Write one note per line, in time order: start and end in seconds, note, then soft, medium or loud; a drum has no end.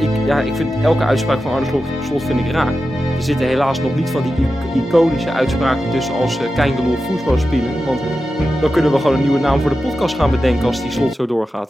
0.00 0.63 A1 medium
0.00 0.63 A2 soft
0.00 0.33 C4 soft
0.00 1.40 C4 medium
0.00 1.40 E4 medium
0.00 0.34 A4 soft
0.00 0.33 E5 soft
0.34 0.69 C4 soft
0.34 0.71 A4 soft
0.34 0.69 E5 soft
0.70 1.36 A1 soft
0.70 1.35 A2 medium
0.70 1.07 C4 soft
0.70 1.08 A4 soft
0.70 1.06 E5 soft
1.07 1.43 C4 soft
1.07 1.44 A4 soft
1.07 1.43 E5 soft
1.43 2.09 F1 soft
1.43 2.09 F2 soft
1.43 4.02 A3 soft
1.43 1.80 C4 soft
1.43 4.02 D#4 soft
1.43 1.81 A4 soft
1.43 1.79 D#5 soft
1.80 2.17 C4 soft
1.80 2.18 A4 soft
1.80 2.15 D#5 soft
2.16 2.82 F1 soft
2.16 2.82 F2 soft
2.16 2.53 C4 soft
2.16 2.54 A4 soft
2.16 2.53 D#5 soft
2.54 2.89 C4 soft
2.54 2.91 A4 soft
2.54 2.89 D#5 soft
2.90 3.55 F1 soft
2.90 3.55 F2 soft
2.90 3.26 C4 soft
2.90 3.27 A4 soft
2.90 3.26 D#5 soft
3.27 3.63 C4 soft
3.27 3.64 A4 soft
3.27 3.63 D#5 soft
3.64 4.29 F1 soft
3.64 4.29 F2 soft
3.64 3.99 C4 soft
3.64 4.00 A4 soft
3.64 4.00 D#5 soft
4.00 4.36 C4 soft
4.00 4.37 A4 soft
4.00 4.37 D#5 soft
4.36 4.45 A#1 medium
4.36 4.52 A#1 soft
4.36 10.18 A#2 medium
4.36 4.46 A#2 medium
4.36 7.26 F3 medium
4.36 10.18 A#3 soft
4.36 7.25 C#4 soft
4.36 4.71 C#4 medium
4.36 10.19 A#4 soft
4.36 7.26 F5 medium
4.36 taiko medium
4.74 4.88 A#1 soft
4.74 4.82 A#1 soft
4.74 4.83 A#2 soft
4.74 4.82 A#3 soft
5.10 5.24 A#1 soft
5.10 5.20 A#1 soft
5.10 5.19 A#2 soft
5.10 5.18 F3 soft
5.46 5.61 A#1 medium
5.46 5.55 A#1 medium
5.46 5.55 A#2 medium
5.46 5.81 C#4 medium
5.46 taiko medium
5.82 5.97 A#1 soft
5.82 5.93 A#1 soft
5.82 5.91 A#2 soft
5.82 5.92 A#3 soft
6.19 6.34 A#1 soft
6.19 6.29 A#1 soft
6.19 6.28 A#2 soft
6.19 6.27 F3 soft
6.56 6.71 A#1 medium
6.56 6.65 A#1 medium
6.56 6.64 A#2 medium
6.56 6.90 C#4 medium
6.56 taiko medium
7.28 7.37 D#2 medium
7.28 7.44 D#2 medium
7.28 7.38 D#3 medium
7.28 10.91 F#3 soft
7.28 10.18 D#4 medium
7.28 7.64 D#4 medium
7.28 10.92 F#5 medium
7.28 taiko medium
7.65 7.81 D#2 soft
7.65 7.74 D#2 soft
7.65 7.74 D#3 soft
7.65 7.73 A#3 soft
8.02 8.10 D#2 soft
8.02 8.17 D#2 soft
8.02 8.10 D#3 soft
8.02 8.10 F#3 soft
8.38 8.53 D#2 medium
8.38 8.47 D#2 medium
8.38 8.47 D#3 medium
8.38 8.73 D#4 medium
8.38 taiko medium
8.75 8.83 D#2 soft
8.75 8.90 D#2 soft
8.75 8.83 D#3 soft
8.75 8.83 A#3 soft
9.11 9.26 D#2 soft
9.11 9.19 D#2 soft
9.11 9.20 D#3 soft
9.11 9.20 F#3 soft
9.48 9.56 D#2 medium
9.48 9.63 D#2 medium
9.48 9.56 D#3 medium
9.48 9.83 D#4 medium
9.48 taiko medium
10.20 10.35 A#1 medium
10.20 10.30 A#1 medium
10.20 10.29 A#2 medium
10.20 11.13 A#2 medium
10.20 11.13 A#3 medium
10.20 11.13 C#4 medium
10.20 10.56 C#4 medium
10.20 11.13 A#4 medium
10.20 taiko medium
10.56 10.72 A#1 soft
10.56 10.66 A#1 soft
10.56 10.65 A#2 soft
10.56 10.65 A#3 soft
10.93 11.09 A#1 soft
10.93 11.03 A#1 soft
10.93 11.03 A#2 soft
10.93 11.01 F3 soft
10.93 11.13 F3 medium
10.93 11.13 F5 medium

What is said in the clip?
Ik, ja, ik vind elke uitspraak van Arne Slot, Slot vind ik raak. Er zitten helaas nog niet van die ic- iconische uitspraken tussen als uh, Keingeloel voetbal spelen. Want dan kunnen we gewoon een nieuwe naam voor de podcast gaan bedenken als die Slot zo doorgaat.